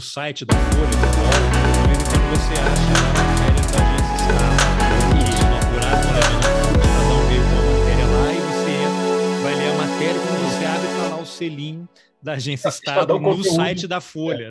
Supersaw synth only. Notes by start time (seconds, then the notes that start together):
0.51 B3 F#4 C#5 D5 A5
0.72 B3 F#4 C#5 D5 G#5
0.83 B3 F#4 C#5 D5 A5
0.92 B3 F#4 C#5 D5 A5
1.13 B3 F#4 C#5 D5 A5
1.24 B3 F#4 C#5 D5 A5
1.33 B3 F#4 C#5 D5 B5
1.54 B3 F#4 C#5 D5 A5
1.64 B3 F#4 C#5 D5 A5
1.85 B3 F#4 C#5 D5
2.05 B3 F#4 C#5 D5 A5
2.15 E3 E4 D5 F#5 G#5
2.35 E3 E4 D5 F#5 G#5
2.46 E3 E4 D5 F#5 G#5
2.55 E3 E4 D5 F#5 G#5
2.76 E3 E4 D5 F#5 G#5
2.87 E3 E4 D5 F#5 G#5
2.96 E3 E4 D5 F#5 B5
3.17 E3 E4 D5 F#5 G#5
3.27 E3 E4 D5 F#5 G#5
3.68 E3 E4 D5 F#5 G#5
3.78 F#3 C#4 A4 B4 E5 G#5
3.98 F#3 C#4 A4 B4 E5 F#5
4.09 F#3 C#4 A4 B4 E5 G#5
4.19 F#3 C#4 A4 B4 E5 G#5
4.39 F#3 C#4 A4 B4 E5 G#5
4.50 F#3 C#4 A4 B4 E5 G#5
4.60 F#3 C#4 A4 B4 E5 A5
4.80 F#3 C#4 A4 B4 E5 G#5
4.91 F#3 C#4 A4 B4 E5 G#5
5.11 F#3 C#4 A4 B4 E5 G#5
5.32 F#3 C#4 A4 B4 E5 G#5
5.41 D4 A4 C#5 E5 F#5
5.62 D4 A4 C#5 E5 F#5
5.73 D4 A4 C#5 E5 F#5
5.82 D4 A4 C#5 E5 F#5
6.02 D4 A4 C#5 E5 F#5
6.13 D4 A4 C#5 E5 F#5
6.23 D4 A4 C#5 E5 A5
6.43 D4 A4 C#5 E5 F#5
6.54 D4 A4 C#5 E5 F#5
6.75 D4 C#5
6.84 F#3 C#4 A4 B4 E5 G#5